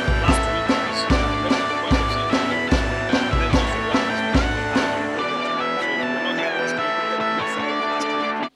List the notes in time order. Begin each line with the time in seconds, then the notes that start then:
Already playing: G5
0.07 E2 B2 E3, kick
0.24 A2 E3 A3 E5, kick, open hi-hat
0.29 snare
0.46 A2 E3 A3
0.66 A2 E3 A3 E5, snare, open hi-hat
0.86 A2 E3 A3 C#5
1.06 D3 A3 D4 D5, kick, open hi-hat
1.11 snare
1.28 D3 A3 D4
1.49 D3 A3 D4 D5, snare, open hi-hat
1.69 D3 A3 D4
1.88 E2 B2 E3 D5, kick, snare, open hi-hat
2.09 E2 B2 E3
2.30 E2 B2 E3 E5, snare, open hi-hat
2.49 E2 B2 E3 B5
2.69 E2 B2 E3 A5, kick, snare, open hi-hat
2.88 E2 B2 E3
3.08 E2 B2 E3 G5, open hi-hat
3.13 snare
3.31 E2 B2 E3 E5, kick
3.50 A2 E3 A3 C#5, kick, snare, open hi-hat
3.69 A2 E3 A3 C#5
3.91 A2 E3 A3 E5, snare, open hi-hat
4.10 A2 E3 A3 G5
4.33 D3 A3 D4 F#5, kick, snare, open hi-hat
4.54 D3 A3 D4
4.73 D3 A3 D4, snare, open hi-hat
4.94 D3 A3 D4
5.14 E2 B2 E3
5.19 D5
5.35 E2 B2 E3
5.56 E2 B2 E3
5.60 E5
5.77 E2 B2 E3
5.82 B5
5.96 E2 B2 E3
6.03 A5
6.17 E2 B2 E3
6.38 E2 B2 E3 G5
6.58 E2 B2 E3
6.77 A2 E3 A3 E5
6.97 A2 E3 A3
7.18 A2 E3 A3 E5
7.37 A2 E3 A3 C#5
7.58 D3 A3 D4 D5
7.80 D3 A3 D4
8.00 D3 A3 D4 D5
8.21 D3 A3 D4
8.40 E2 B2 E3 D5